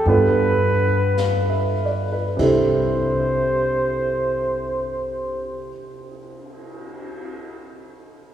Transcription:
0.06 G2 B3 D4 F4 A4 B4, brush sweep
1.17 F5, snare, hi-hat pedal
1.49 E5
1.85 D5
2.13 B4
2.37 C2 C3 C4 D4 E4 A4, kick, crash
2.43 C5
3.25 cymbal swell

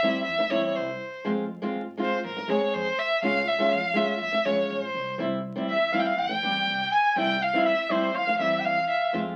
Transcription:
0.00 G3 C4 E4 E5
0.25 E2 E5
0.38 muted nylon-string guitar stroke
0.50 E2 G3 C4 E4 C#5
0.76 C2 C5
1.25 F2 G#3 C4 F4
1.62 G#3 C4 F4
1.75 G#2
1.97 G#3 C4 F4
2.02 C5
2.24 G#2 A#4
2.36 muted nylon-string guitar stroke
2.48 G#2 G#3 C4 G#4 C#5
2.74 F2 C5
2.99 E5
3.22 C#2 G#3 C#4 F4 F5
3.47 E5
3.58 G#3 C#4 F4
3.72 F2 F5
3.94 G#3 C#4 F4 E5
4.20 F2 E5
4.32 muted nylon-string guitar stroke
4.45 F2 G#3 C#4 F4 C#5
4.70 A#1 C#5
4.81 C5
4.94 C2
5.18 C2 G3 C4 E4
5.56 G3 C4 E4
5.68 E2 E5
5.92 G3 C4 E4 F5
5.99 G5
6.05 F5
6.17 E2 G5
6.29 muted nylon-string guitar stroke
6.42 E2 G3 C4 G4
6.67 C2
6.92 G#5
7.16 C2 G3 C4 E4 G5
7.42 F5
7.53 G3 C4 E4
7.65 E2 E5
7.90 G3 C4 E4 C5
8.15 E2 F5
8.27 muted nylon-string guitar stroke
8.39 E2 G3 C4 E4 E5
8.59 G5
8.65 E2 F5
8.90 E5
9.13 F2 G#3 C4 F4

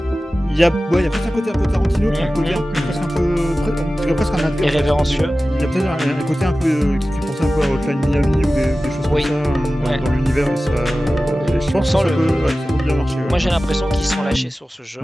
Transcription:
Already playing: C2 C4 E4 G4 C5 E5 G5 E6
0.13 E4
0.33 G1 G3 A#4 D5 G5 D6
0.63 A#1
0.73 G3 A#4
0.93 G1 D4, kick
1.14 G3, clap
1.34 A#3
1.54 G1 D4 A4, kick
1.65 G1, kick
1.75 G1 A#3 G4, kick
1.85 G1, kick
1.95 D1 D3 D4 A4 D5 F5 D6, kick, closed hi-hat
2.15 D4, closed hi-hat
2.35 D4 F4, closed hi-hat
2.55 A4, closed hi-hat
2.75 D3 D4, clap, closed hi-hat
2.96 D4 F4, closed hi-hat
3.03 closed hi-hat
3.10 closed hi-hat
3.16 D1 D3 A4, kick, closed hi-hat
3.36 F4 A4, open hi-hat
3.57 D1 D3 D4, closed hi-hat
3.77 D4, closed hi-hat
3.98 D4 F4 C5, closed hi-hat
4.18 D1 A4, kick, closed hi-hat
4.38 D3 D4 D5, clap, closed hi-hat
4.58 D4 F4, closed hi-hat
4.79 D1 D3 A4, kick, closed hi-hat
4.89 D1, kick
4.99 D1 F4 A4, kick, closed hi-hat
5.06 closed hi-hat
5.12 closed hi-hat
5.19 C2 C3 C4 G4 C5 E5 C6, kick, closed hi-hat
5.39 C4, closed hi-hat
5.59 C4 E4, closed hi-hat
5.70 G3
5.80 C2 G4, closed hi-hat
6.00 C3 C4, clap, closed hi-hat
6.20 C4 E4, closed hi-hat
6.27 closed hi-hat
6.34 closed hi-hat
6.41 C2 C3 G4, kick, closed hi-hat
6.61 E4 G4, open hi-hat
6.81 G1 G3 G4 A#4 D5 A#5, closed hi-hat
7.02 D4, closed hi-hat
7.12 A#1
7.22 G3 G4 A#4, closed hi-hat
7.27 closed hi-hat
7.32 closed hi-hat
7.37 closed hi-hat
7.42 G1 D4 G5, kick, open hi-hat
7.62 G3, clap, closed hi-hat
7.82 A#3 D4, closed hi-hat
8.03 G1 G3 D4 A4, kick, closed hi-hat
8.13 G1, kick
8.23 G1 A#3 G4 G5, kick, closed hi-hat
8.34 G1, kick
8.43 D1 D3 D4 F4 A4 D5 A5, kick, closed hi-hat, crash, impact
8.64 D1 D4, kick, closed hi-hat
8.84 D4 F4, cross-stick, closed hi-hat
9.04 D1 A4, kick, closed hi-hat
9.24 D3 D4, clap, closed hi-hat
9.45 D1 D4 F4, kick, closed hi-hat
9.55 cross-stick
9.64 D3 A4, closed hi-hat
9.85 F4 A4, closed hi-hat
10.06 D1 D3 D4, kick, closed hi-hat
10.26 D1 D4, kick, open hi-hat
10.46 D4 F4 C5, cross-stick, closed hi-hat
10.56 closed hi-hat
10.67 D1 A4, kick, closed hi-hat
10.77 closed hi-hat
10.87 D3 D4 D5, clap, closed hi-hat
11.07 D1 D4 F4, kick, closed hi-hat
11.17 cross-stick
11.27 D3 A4, closed hi-hat
11.47 D1 F4 A4, kick, closed hi-hat
11.68 C2 C3 C4 G4 C5 E5 C6, kick, closed hi-hat
11.88 G2 C4, kick, closed hi-hat
12.08 C4 E4, cross-stick, closed hi-hat
12.29 C2 G4, kick, closed hi-hat
12.49 C3 C4, clap, closed hi-hat
12.69 C2 C4 E4, kick, closed hi-hat
12.79 cross-stick
12.89 C3 G4, closed hi-hat
13.10 E4 G4, closed hi-hat
13.30 G1 G3 A#4 D5 G5 D6, kick, closed hi-hat
13.50 G1 D4, kick, open hi-hat
13.70 G3 G4 A#4, closed hi-hat
13.91 G1 D4 G5, kick, closed hi-hat
13.96 closed hi-hat
14.01 closed hi-hat
14.06 closed hi-hat
14.11 G3, clap, closed hi-hat
14.31 G1 A#3 D4, kick, closed hi-hat

